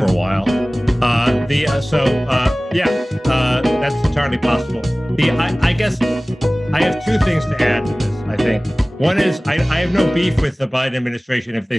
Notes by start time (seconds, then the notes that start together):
0.08 G#1, closed hi-hat, low conga
0.33 G#2 D#3
0.46 G#3 A#3 B3 F#4 G#4 D#5, closed hi-hat, low conga
0.73 G#1, closed hi-hat
0.87 A#1, kick, cross-stick, closed hi-hat, high conga
1.12 G#2 D#3
1.26 G#1 G#3 B3 F#4 G#4 D#5, closed hi-hat, high conga
1.52 G#2 D#3, closed hi-hat
1.66 G#1 C#5, closed hi-hat, low conga
1.92 G#2 D#3 B4
2.06 A#1 G#3 B3 F#4 G#4 D#5, closed hi-hat, low conga
2.31 G#2 D#3 D#5, closed hi-hat
2.45 C#5, kick, cross-stick, closed hi-hat, high conga
2.71 G#2 D#3, muted clean electric guitar stroke
2.85 G#3 B3 F#4 G#4 B4 D#5, open hi-hat, high conga
3.11 G#2 D#3, closed hi-hat
3.25 B1 C#4 D#4 A#4, closed hi-hat, low conga
3.50 B2 F#3
3.64 A#3 B3 D#4 F#4 G#4 A#4 D#5, closed hi-hat, low conga
3.90 A#1, closed hi-hat
4.04 D#2, kick, cross-stick, closed hi-hat, high conga
4.30 B2 F#3
4.43 C#2 A#3 B3 D#4 F#4 A#4 D#5, open hi-hat, high conga
4.69 B2 F#3, closed hi-hat
4.83 B1, closed hi-hat, low conga
5.09 B2 F#3
5.22 A#1 A#3 B3 C#4 D#4 F#4 A#4 D#5, closed hi-hat, low conga
5.49 B2 F#3, closed hi-hat
5.63 A#1, kick, cross-stick, closed hi-hat, high conga
5.88 B2 F#3
6.01 A#3 B3 D#4 F#4 A#4 D#5, open hi-hat, high conga
6.28 B2 F#3, closed hi-hat
6.41 G#1 B4, closed hi-hat, low conga
6.68 G#2 D#3
6.80 G#3 B3 D#4 F#4 B4 D#5 F#5, closed hi-hat, low conga
7.06 G#1, closed hi-hat, high conga
7.21 A#1 D#5, kick, cross-stick, closed hi-hat, high conga
7.47 G#2 D#3
7.59 G#1 G#3 A#3 B3 D#4 F#4 G#4 B4 D#5, closed hi-hat, high conga
7.85 G#2 D#3, closed hi-hat, high conga
8.00 G#1, closed hi-hat, low conga
8.25 G#2 D#3
8.39 A#1 G#3 B3 D#4 F#4 B4 D#5, closed hi-hat, low conga
8.65 G#2 D#3, closed hi-hat
8.78 kick, cross-stick, closed hi-hat, high conga
9.04 G#2 D#3, muted clean electric guitar stroke, cross-stick
9.18 G#3 B3 D#4 F#4 B4 D#5, closed hi-hat, high conga, low conga
9.45 G#2 D#3, closed hi-hat
9.58 B1, crash, low conga
9.85 B2 F#3
9.98 A#3 B3 D#4 F#4 A#4 B4 D#5, closed hi-hat, low conga
10.23 A#1, closed hi-hat, high conga
10.38 D#2, kick, cross-stick, closed hi-hat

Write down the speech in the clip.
for a while. Uh, the uh, so uh, yeah, uh, that's entirely possible. The I, I guess I have two things to add to this. I think one is I, I have no beef with the Biden administration if they